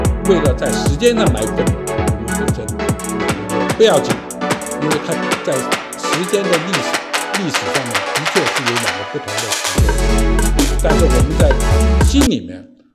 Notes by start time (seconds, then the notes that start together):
0.05 F#1 A3 E4 G#4 C#5, kick, closed hi-hat
0.25 F#3 A3 E4 G#4 C#5, closed hi-hat
0.36 F#3 A3 E4 G#4 C#5
0.45 kick, closed hi-hat
0.66 F#3 A3 E4 G#4 F#5, closed hi-hat
0.69 closed hi-hat
0.73 closed hi-hat
0.86 kick, closed hi-hat
1.06 closed hi-hat
1.17 F#3 A3 E4 G#4 E5
1.26 A1, kick, closed hi-hat
1.37 F#3 A3 E4 G#4 C#5, closed hi-hat
1.42 closed hi-hat
1.47 closed hi-hat
1.58 F#3 A3 E4 G#4 B4
1.67 F#1 F#3 A3 E4 G#4 C#5, kick, closed hi-hat
1.87 F#3 A3 E4 G#4 C#5, closed hi-hat
1.98 C#2 F#3 A3 E4 G#4 C#5
2.08 kick, closed hi-hat
2.28 F#3 A3 E4 G#4 F#5, closed hi-hat
2.31 closed hi-hat
2.35 closed hi-hat
2.48 kick, closed hi-hat
2.68 C#2, closed hi-hat
2.79 F#3 A3 E4 G#4 E5
2.89 B1, kick, closed hi-hat
2.99 F#3 A3 E4 G#4 C#5, closed hi-hat
3.04 closed hi-hat
3.09 closed hi-hat
3.20 F#3 A3 E4 G#4 B4
3.29 B1 B3 D4, kick, clap, closed hi-hat
3.49 F#3 B3 D4 A4 C#5, closed hi-hat
3.60 F#3 B3 D4 A4 C#5
3.70 kick, clap, closed hi-hat
3.90 F#3 B3 D4 A4 E5, closed hi-hat
3.94 closed hi-hat
3.97 closed hi-hat
4.10 kick, clap, closed hi-hat
4.31 closed hi-hat
4.41 F#3 B3 D4 A4 D5
4.51 D2, kick, clap, closed hi-hat
4.61 F#3 B3 D4 A4 C#5, closed hi-hat
4.66 closed hi-hat
4.71 closed hi-hat
4.82 F#3 B3 D4 A4 B4
4.91 B1 F#3 B3 D4, kick, clap, closed hi-hat
5.12 F#3 B3 D4 A4 C#5, closed hi-hat
5.22 F#1 F#3 B3 D4 A4 C#5
5.32 kick, clap, closed hi-hat
5.52 F#3 B3 D4 A4 E5, closed hi-hat
5.56 closed hi-hat
5.59 closed hi-hat
5.72 kick, clap, closed hi-hat
5.93 closed hi-hat
6.03 F#3 B3 D4 A4 D5
6.13 kick, clap, closed hi-hat
6.24 E3 B3 D4 G#4 D5, closed hi-hat
6.29 closed hi-hat
6.33 closed hi-hat
6.44 E3 B3 D4 G#4 C#5
6.54 E1, kick, clap, closed hi-hat
6.74 E3 B3 D4 G#4 D5, clap, closed hi-hat
6.85 E3 B3 D4 G#4 D5
6.94 kick, clap, closed hi-hat
7.14 E3 B3 D4 G#4 F#5, clap, closed hi-hat
7.18 closed hi-hat
7.21 closed hi-hat
7.35 kick, clap, closed hi-hat
7.55 clap, closed hi-hat
7.66 E3 B3 D4 G#4 E5
7.75 G#1, kick, clap, closed hi-hat
7.86 E3 B3 D4 G#4 D5, closed hi-hat
7.91 closed hi-hat
7.95 clap, closed hi-hat
8.06 E3 B3 D4 G#4 C#5
8.16 E1, kick, clap, closed hi-hat
8.26 clap
8.36 E3 B3 D4 G#4 D5, clap, closed hi-hat
8.47 B1 E3 B3 D4 G#4 D5, clap
8.56 kick, clap, closed hi-hat
8.67 clap
8.76 E3 B3 D4 G#4 F#5, clap, closed hi-hat
8.80 closed hi-hat
8.83 clap, closed hi-hat
9.28 E3 B3 D4 G#4 E5
9.37 snare
9.48 E3 B3 D4 G#4 D5, snare
9.64 E3 B3 D4 G#4 C#5, snare
9.78 F#1 F#3 A3 E4 G#4 C#5, kick, closed hi-hat, crash
9.89 cross-stick
9.98 F#3 A3 E4 G#4 C#5, closed hi-hat
10.09 F#3 A3 E4 G#4 C#5
10.18 closed hi-hat
10.39 F#3 A3 E4 G#4 F#5, cross-stick, closed hi-hat
10.42 closed hi-hat
10.46 closed hi-hat
10.59 snare, closed hi-hat
10.79 closed hi-hat
10.90 F#3 A3 E4 G#4 E5, cross-stick
10.99 A1, closed hi-hat
11.10 F#3 A3 E4 G#4 C#5, closed hi-hat
11.15 closed hi-hat
11.20 kick, closed hi-hat
11.30 F#3 A3 E4 G#4 B4
11.40 F#1 F#3 A3 E4 G#4 C#5, kick, closed hi-hat
11.51 cross-stick
11.60 F#3 A3 E4 G#4 C#5, closed hi-hat
11.71 C#2 F#3 A3 E4 G#4 C#5
11.81 closed hi-hat
12.01 F#3 A3 E4 F#5, kick, cross-stick, closed hi-hat
12.04 closed hi-hat
12.08 closed hi-hat
12.21 snare, closed hi-hat